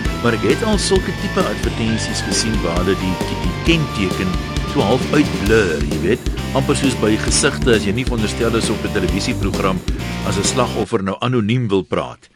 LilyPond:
<<
  \new Staff \with { instrumentName = "Lead electric guitar" } { \time 4/4 \key d \minor \tempo 4 = 133 e''4 g''8 a''2 r8 | a''4 g''8 c''8 d''8 bes'4 c''8 | d''2. r4 | r1 |
r1 | r1 | }
  \new Staff \with { instrumentName = "Overdriven electric guitar" } { \time 4/4 \key d \minor <a, e a cis' e'>8 <a cis' e'>8 <a, e a cis' e'>8 <a cis' e'>8 <e a cis' e'>8 <a, e a cis' e'>8 <e a cis' e'>8 <g, d g bes d' g'>8 | <g, d g bes d' g'>8 <g bes d' g'>8 <g, d g bes d' g'>8 <g bes d' g'>8 <g bes d' g'>8 <g, d g bes d' g'>8 <g bes d' g'>8 <g bes d' g'>8 | <d a d' f'>8 <a d' f'>8 <d a d' f'>8 <a d' f'>8 <d a d' f'>8 <d a d' f'>8 <d a d' f'>8 <a d' f'>8 | <d a d'>8 <d a>8 <d a>8 r8 <c g c'>4 <d a d'>4 |
<d a d'>8 <d a>8 <d a>8 r8 <c g c'>4 <d a d'>4 | <g, d g>8 <g, d>8 <g, d>8 r8 <bes, f bes>4 <c g c'>4 | }
  \new Staff \with { instrumentName = "Overdriven electric guitar" } { \time 4/4 \key d \minor <a, e a cis' e'>4 <e a cis' e'>8 <a cis' e'>4 <a cis' e'>8 <a, e a cis' e'>8 <g, d g bes d'>8 | <g, d g bes d'>4 <d g bes d'>8 <g bes d'>4 <g bes d'>8 <g, d g bes d'>4 | <d f a d'>4 <d f a d'>8 <f a d'>4 <f a d'>8 <d f a d'>4 | <d a d'>8 <d a>8 <d a>8 r8 <c g c'>4 <d a d'>4 |
<d a d'>8 <d a>8 <d a>8 r8 <c g c'>4 <d a d'>4 | <g, d g>8 <g, d>8 <g, d>8 r8 <bes, f bes>4 <c g c'>4 | }
  \new Staff \with { instrumentName = "Fingered electric bass" } { \clef bass \time 4/4 \key d \minor e,8 a,,8 a,,8 a,,8 g,,8 a,,8 a,,8 g,,8 | g,,8 g,,8 g,,4 g,,4 g,,8 g,,8 | d,8 d,8 d,8 d,8 cis,8 d,8 d,8 d,8 | d,8 d,8 d,8 r8 c,4 d,4 |
d,8 d,8 d,8 r8 c,4 d,4 | g,,8 g,,8 g,,8 r8 bes,,4 c,4 | }
  \new DrumStaff \with { instrumentName = "Drums" } \drummode { \time 4/4 <hho bd>8 hho8 <hho sn>8 <hho bd>8 <hho bd>8 hho8 <hho sn>8 <cymc bd>8 | r8 hho8 <hho sn>8 <hho bd>8 <hho bd>8 hho8 <hho sn>16 sn16 <hho bd>8 | <hho bd>8 hho8 <hho sn>8 <hho bd>8 <bd sn>16 sn16 sn16 sn16 sn16 sn16 sn16 sn16 | <cymc bd>8 hho16 bd16 <hho sn>8 hho16 bd16 hho8 hho8 <hho sn>8 hho8 |
<hho bd>8 hho16 bd16 <hho sn>8 hho16 bd16 hho16 sn16 hho8 <hho sn>8 hho8 | <hho bd>8 hho16 bd16 <hho sn>8 hho16 bd16 hho16 sn16 hho8 <hho sn>8 hho8 | }
>>